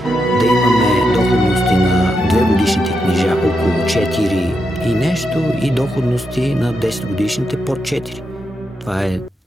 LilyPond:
<<
  \new Staff \with { instrumentName = "Violin section" } { \time 4/4 \key b \phrygian \tempo 4 = 50 b''4 fis''4 \tuplet 3/2 { a''8 g''8 fis''8 } e''4 | e''4 dis''2 r4 | }
  \new Staff \with { instrumentName = "Violin section" } { \time 4/4 \key b \phrygian b''4 fis''4 \tuplet 3/2 { a''8 g''8 fis''8 } e''4 | e''4 dis''2 r4 | }
  \new Staff \with { instrumentName = "Viola section" } { \clef bass \time 4/4 \key b \phrygian << { fis'2 g'2 | fis'4 g16 fis8 e16 fis4 g8 fis8 | } \\ { dis16 fis16 b16 dis'16 b16 fis16 dis16 fis16 e16 g16 b16 g16 e16 g16 b16 g16 | dis16 fis16 b16 fis16 r2. | } >> }
  \new Staff \with { instrumentName = "Cello section" } { \clef bass \time 4/4 \key b \phrygian b4 fis4 \tuplet 3/2 { a8 g8 fis8 } e4 | e4 dis2 r4 | }
  \new Staff \with { instrumentName = "Double bass section" } { \clef bass \time 4/4 \key b \phrygian b,,2 e,2 | b,,1 | }
>>